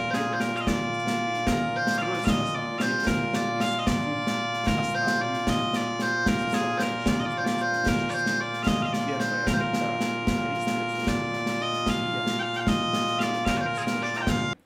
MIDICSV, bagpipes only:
0, 0, Header, 1, 2, 480
1, 0, Start_track
1, 0, Key_signature, -2, "major"
1, 0, Tempo, 533333
1, 1321, Time_signature, 6, 3, 24, 8
1, 13079, End_track
2, 0, Start_track
2, 0, Title_t, "Bagpipes"
2, 0, Program_c, 0, 109
2, 0, Note_on_c, 0, 46, 89
2, 0, Note_on_c, 0, 58, 89
2, 0, Note_on_c, 0, 65, 89
2, 0, Note_on_c, 0, 70, 103
2, 93, Note_off_c, 0, 70, 0
2, 93, Note_on_c, 0, 72, 84
2, 127, Note_off_c, 0, 72, 0
2, 127, Note_on_c, 0, 68, 84
2, 298, Note_off_c, 0, 68, 0
2, 298, Note_on_c, 0, 72, 57
2, 363, Note_off_c, 0, 72, 0
2, 363, Note_on_c, 0, 70, 85
2, 507, Note_off_c, 0, 70, 0
2, 507, Note_on_c, 0, 77, 69
2, 544, Note_off_c, 0, 77, 0
2, 544, Note_on_c, 0, 75, 69
2, 608, Note_off_c, 0, 75, 0
2, 608, Note_on_c, 0, 74, 94
2, 1324, Note_off_c, 0, 74, 0
2, 1324, Note_on_c, 0, 70, 93
2, 1586, Note_off_c, 0, 70, 0
2, 1586, Note_on_c, 0, 72, 91
2, 1780, Note_off_c, 0, 72, 0
2, 1780, Note_on_c, 0, 77, 98
2, 1815, Note_off_c, 0, 77, 0
2, 1815, Note_on_c, 0, 74, 98
2, 2021, Note_off_c, 0, 74, 0
2, 2021, Note_on_c, 0, 77, 99
2, 2058, Note_off_c, 0, 77, 0
2, 2058, Note_on_c, 0, 75, 99
2, 2293, Note_off_c, 0, 75, 0
2, 2293, Note_on_c, 0, 74, 90
2, 2503, Note_off_c, 0, 74, 0
2, 2503, Note_on_c, 0, 77, 94
2, 2533, Note_off_c, 0, 77, 0
2, 2533, Note_on_c, 0, 72, 94
2, 2761, Note_off_c, 0, 72, 0
2, 2761, Note_on_c, 0, 70, 99
2, 3014, Note_off_c, 0, 70, 0
2, 3014, Note_on_c, 0, 74, 101
2, 3248, Note_off_c, 0, 74, 0
2, 3248, Note_on_c, 0, 77, 112
2, 3409, Note_off_c, 0, 77, 0
2, 3409, Note_on_c, 0, 75, 76
2, 3482, Note_off_c, 0, 75, 0
2, 3482, Note_on_c, 0, 74, 103
2, 4204, Note_off_c, 0, 74, 0
2, 4204, Note_on_c, 0, 70, 104
2, 4452, Note_off_c, 0, 70, 0
2, 4452, Note_on_c, 0, 72, 100
2, 4691, Note_off_c, 0, 72, 0
2, 4691, Note_on_c, 0, 74, 96
2, 4943, Note_off_c, 0, 74, 0
2, 4943, Note_on_c, 0, 75, 93
2, 5182, Note_off_c, 0, 75, 0
2, 5182, Note_on_c, 0, 74, 98
2, 5420, Note_off_c, 0, 74, 0
2, 5420, Note_on_c, 0, 72, 92
2, 5650, Note_off_c, 0, 72, 0
2, 5650, Note_on_c, 0, 70, 107
2, 5889, Note_off_c, 0, 70, 0
2, 5889, Note_on_c, 0, 68, 90
2, 6100, Note_off_c, 0, 68, 0
2, 6100, Note_on_c, 0, 72, 85
2, 6138, Note_off_c, 0, 72, 0
2, 6138, Note_on_c, 0, 70, 85
2, 6373, Note_off_c, 0, 70, 0
2, 6373, Note_on_c, 0, 74, 94
2, 6480, Note_off_c, 0, 74, 0
2, 6480, Note_on_c, 0, 75, 68
2, 6528, Note_off_c, 0, 75, 0
2, 6528, Note_on_c, 0, 74, 99
2, 6641, Note_off_c, 0, 74, 0
2, 6641, Note_on_c, 0, 72, 65
2, 6702, Note_off_c, 0, 72, 0
2, 6702, Note_on_c, 0, 74, 86
2, 6854, Note_off_c, 0, 74, 0
2, 6854, Note_on_c, 0, 72, 85
2, 7092, Note_off_c, 0, 72, 0
2, 7092, Note_on_c, 0, 70, 97
2, 7288, Note_off_c, 0, 70, 0
2, 7288, Note_on_c, 0, 74, 88
2, 7326, Note_off_c, 0, 74, 0
2, 7326, Note_on_c, 0, 72, 88
2, 7567, Note_off_c, 0, 72, 0
2, 7567, Note_on_c, 0, 74, 93
2, 7764, Note_off_c, 0, 74, 0
2, 7764, Note_on_c, 0, 77, 86
2, 7804, Note_off_c, 0, 77, 0
2, 7804, Note_on_c, 0, 75, 86
2, 7937, Note_off_c, 0, 75, 0
2, 7937, Note_on_c, 0, 77, 68
2, 7966, Note_off_c, 0, 77, 0
2, 7966, Note_on_c, 0, 75, 68
2, 8035, Note_off_c, 0, 75, 0
2, 8035, Note_on_c, 0, 74, 82
2, 8280, Note_off_c, 0, 74, 0
2, 8280, Note_on_c, 0, 72, 87
2, 8521, Note_off_c, 0, 72, 0
2, 8521, Note_on_c, 0, 70, 80
2, 8578, Note_off_c, 0, 70, 0
2, 8578, Note_on_c, 0, 72, 72
2, 8644, Note_off_c, 0, 72, 0
2, 8644, Note_on_c, 0, 70, 76
2, 9973, Note_off_c, 0, 70, 0
2, 9973, Note_on_c, 0, 74, 114
2, 10458, Note_off_c, 0, 74, 0
2, 10458, Note_on_c, 0, 75, 109
2, 10702, Note_off_c, 0, 75, 0
2, 10702, Note_on_c, 0, 77, 109
2, 11154, Note_off_c, 0, 77, 0
2, 11154, Note_on_c, 0, 79, 100
2, 11183, Note_off_c, 0, 79, 0
2, 11183, Note_on_c, 0, 77, 100
2, 11309, Note_off_c, 0, 77, 0
2, 11309, Note_on_c, 0, 79, 83
2, 11344, Note_off_c, 0, 79, 0
2, 11344, Note_on_c, 0, 77, 83
2, 11412, Note_off_c, 0, 77, 0
2, 11412, Note_on_c, 0, 75, 112
2, 11867, Note_off_c, 0, 75, 0
2, 11867, Note_on_c, 0, 77, 106
2, 11901, Note_off_c, 0, 77, 0
2, 11901, Note_on_c, 0, 74, 106
2, 12105, Note_off_c, 0, 74, 0
2, 12105, Note_on_c, 0, 77, 85
2, 12137, Note_off_c, 0, 77, 0
2, 12137, Note_on_c, 0, 70, 85
2, 12213, Note_off_c, 0, 70, 0
2, 12213, Note_on_c, 0, 74, 65
2, 12248, Note_off_c, 0, 74, 0
2, 12248, Note_on_c, 0, 72, 65
2, 12291, Note_off_c, 0, 72, 0
2, 12291, Note_on_c, 0, 70, 96
2, 12401, Note_off_c, 0, 70, 0
2, 12401, Note_on_c, 0, 68, 61
2, 12444, Note_off_c, 0, 68, 0
2, 12444, Note_on_c, 0, 70, 91
2, 12624, Note_off_c, 0, 70, 0
2, 12624, Note_on_c, 0, 74, 104
2, 12752, Note_off_c, 0, 74, 0
2, 12752, Note_on_c, 0, 82, 79
2, 12789, Note_off_c, 0, 82, 0
2, 12789, Note_on_c, 0, 79, 79
2, 12864, Note_off_c, 0, 79, 0
2, 12864, Note_on_c, 0, 77, 125
2, 13079, Note_off_c, 0, 46, 0
2, 13079, Note_off_c, 0, 58, 0
2, 13079, Note_off_c, 0, 65, 0
2, 13079, Note_off_c, 0, 77, 0
2, 13079, End_track
0, 0, End_of_file